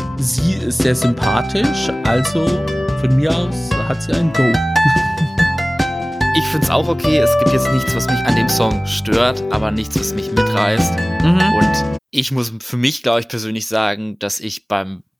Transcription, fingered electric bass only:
Already playing: C2
0.38 E1
1.21 C2
2.05 G1
2.47 D2
2.89 C2
3.30 B1
3.72 A1
4.55 E2
5.38 F1
6.21 G1
6.62 F1
7.04 E1
7.46 C2
7.87 B1
8.29 A1
8.71 G1
9.54 D2
10.37 A2
10.78 F2
11.20 E2
11.61 D2

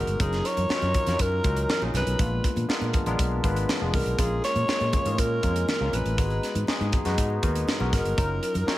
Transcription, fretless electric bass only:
0.07 G1
0.20 F#1
0.57 F#2
0.70 muted fretless electric bass stroke
0.82 F#2
1.07 F2
1.20 F#2
1.44 C#2
1.82 A#1
1.94 C2
2.07 B1
2.19 A#1
2.56 A#2
2.69 muted fretless electric bass stroke
2.81 A#2
3.07 A#1
3.19 B1
3.44 G#1
3.81 F1
3.94 C2
4.06 B1
4.18 A#1
4.56 A#2
4.68 muted fretless electric bass stroke
4.81 A#2
5.06 G#2
5.18 A#2
5.43 F2
5.81 C#2
5.93 A#1
6.06 A1
6.18 G#1
6.55 G#2
6.68 muted fretless electric bass stroke
6.81 G#2
7.06 F#2
7.18 G#2
7.43 D#2
7.80 B1
7.93 G#1
8.05 G1
8.18 F#1
8.55 F#2
8.67 muted fretless electric bass stroke

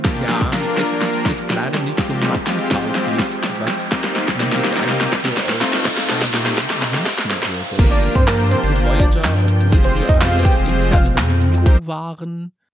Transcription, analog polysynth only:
0.04 A#3 D4 F4 G4
0.53 A#3 D4 F4 A#4
1.98 G#3 C4 F4 G4
2.46 G#3 C4 F4 G4
3.91 A#3 C4 D#4 G4
4.40 A#3 C4 D#4 G4
5.61 A3 C4 D#4 F4
6.33 A3 C4 D#4 G4
7.79 A#3 D4 F4 G4 A#4
8.27 A#3 D4 F4 G4 C5
9.72 C4 F4 G4 G#4 C5
10.21 C4 F4 G4 G#4 C5
11.66 C4 D#4 G4 A#4 C5

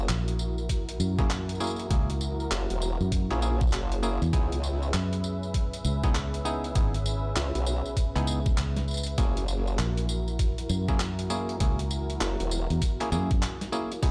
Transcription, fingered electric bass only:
0.09 A#1
1.00 F#2
1.91 C#2
3.01 F#2
4.22 E2
4.94 F#2
5.85 C#2
6.75 G#1
8.16 C#2
8.57 C#2
9.79 A#1
10.70 F#2
11.61 C#2
12.70 E2
13.12 F#2

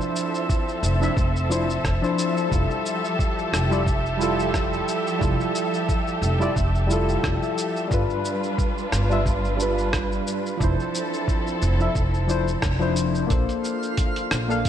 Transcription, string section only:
Already playing: F3 C4 A4 E5
2.51 F3 G4
7.90 G3 D4 F4 B4
10.61 F3 C4 E4 A4

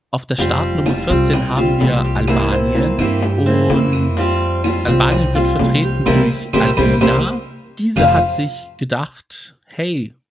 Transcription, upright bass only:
0.38 F1
1.09 C2
1.81 C2
2.99 G2
3.69 F2
4.88 C2
5.59 C2
6.06 C2
6.53 C2
6.77 C2
7.01 C2
7.96 F1

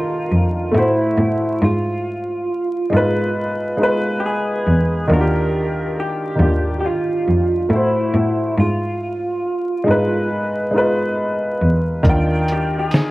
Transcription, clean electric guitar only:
Already playing: F4
0.77 E4
1.64 F4
4.20 G4
4.26 G#4
5.13 A#4
6.00 G4
6.80 G4
6.86 F4
7.73 E4
8.60 F4
12.52 G4
12.79 G#4

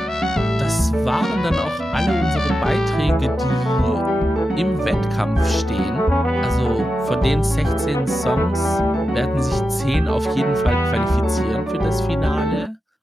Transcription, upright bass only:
Already playing: D2
0.36 A1
0.79 D2
1.50 E2
1.93 D2
2.64 A1
3.07 D2
3.78 E2
4.21 D2
4.92 A1
5.35 D2
6.07 E2
6.50 D2
7.21 A1
7.64 D2
8.36 E2
8.79 D2
9.51 A1
9.94 D2
10.66 E2
11.09 D2
11.80 A1
12.23 D2

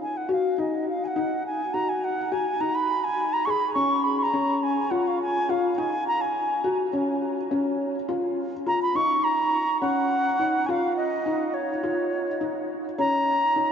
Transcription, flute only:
0.02 G#5
0.17 F#5
0.32 F5
0.60 D#5
0.90 F5
1.04 F#5 G#5
1.46 G#5
1.74 A#5
1.89 G#5
2.04 F#5
2.32 G#5
2.61 A#5
2.75 B5
3.04 G#5
3.33 A#5
3.45 C#6
3.50 B5
3.74 C#6
4.04 B5
4.19 A#5 C#6
4.63 G#5
4.91 F#5
5.07 F5
5.22 G#5
5.50 F5
5.78 G#5
6.07 A#5
6.21 G#5
8.67 A#5
8.82 B5
8.96 C#6
9.24 A#5
9.81 F#5
10.66 F5 G#5
10.97 D#5
11.54 C#5
12.99 A#5

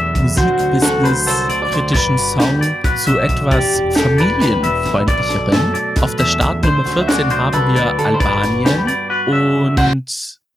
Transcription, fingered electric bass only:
Already playing: E2
0.37 D2
0.59 D2
0.71 D2
1.26 C2
1.49 D2
1.70 D2
1.94 G1
2.05 G1
2.39 D2
3.06 B1
3.51 E1
3.73 E1
3.83 E1
4.39 D2
4.62 E1
4.84 A1
5.07 B1
5.18 B1
5.52 F#2
6.19 E2
6.63 D2
6.86 D2
6.97 D2
7.52 C2
7.75 D2
7.99 D3
8.20 G1
8.31 G1
8.66 D2
9.77 D2

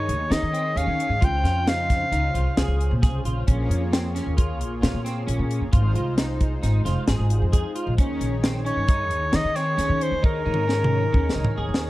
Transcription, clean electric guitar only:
Already playing: D#4
0.30 D#4
0.53 C4
0.76 C#4
1.21 F4
1.44 F4
1.67 D#4
2.12 D#4
2.35 F4
2.57 G#4
3.02 G#4
3.25 F4
3.47 C#4
3.93 C4
4.15 C#4
4.37 F4
4.82 F4
5.05 C4
5.27 C#4
5.73 F4
5.96 F4
6.17 D#4
6.63 D#4
6.85 F4
7.08 G#4
7.53 G#4
7.75 F4
7.98 C#4
8.43 C4
8.65 C#4
8.88 D#4
9.32 D#4
9.55 C4
9.77 C#4
10.23 D#4
10.45 D#4
10.68 C#4
11.13 C#4
11.35 D#4
11.58 G#4

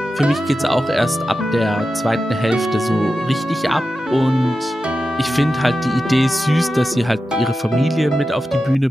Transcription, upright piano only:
Already playing: E2 B2 D3 G3 B3
0.24 F#2
0.60 C#3
1.01 E3
1.39 A3
1.77 C#4
2.16 A3
2.54 A2
2.90 E3
3.29 C#4
3.66 E4
4.06 C#4
4.44 E4
4.85 E2
5.25 B2
5.64 E3
6.05 G3
6.48 B3
6.92 G3
7.31 B4 G5
7.72 E3 G3 B3 E5
8.11 E5
8.51 C#5

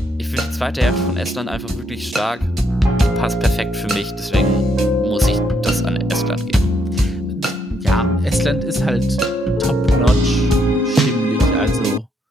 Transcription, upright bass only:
Already playing: D#2
0.82 F2
1.53 muted upright bass stroke
1.69 D#2
2.41 F2
2.58 B1
3.01 A#1
4.35 C2
5.22 A#1
5.50 A#2
5.67 A#1
6.55 D#2
7.70 muted upright bass stroke
7.88 F2
8.31 A#1
8.59 muted upright bass stroke
8.76 C2
9.47 A#1
9.64 B1
10.08 A#1
11.41 D#2
11.68 A#2

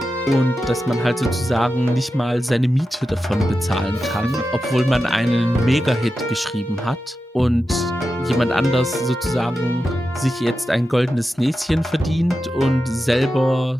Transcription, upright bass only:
Already playing: F2
0.63 F3
1.25 F2
3.09 F2
3.40 F2
4.94 F3
5.55 F2
7.39 F2
7.70 F2
9.24 F3
9.85 F2
11.69 F2
11.99 F2

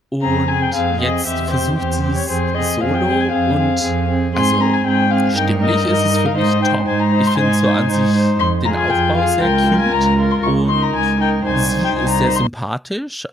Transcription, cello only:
0.23 F2
0.75 F2
1.27 E2
1.78 E2
2.30 F2
2.82 F2
3.33 F2
3.83 F2
4.35 G#2
4.85 G#2
5.36 G2
5.87 G2
6.37 G#2
6.88 G#2
7.39 G#2
7.89 G#2
8.39 F2
8.91 F2
9.41 C#2
9.92 C#2
10.43 C#2
10.93 C#2
11.45 C2
11.96 C2

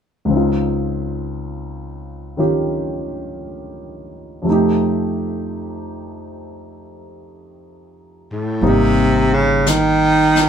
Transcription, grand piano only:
0.25 C#2 C#3
0.31 C4 D#4
0.37 F4
2.37 D#3 C#4 F4 G4
4.42 F2 C3
4.47 A3 D#4
4.53 G4
8.62 G3 A#3 C4 D#4

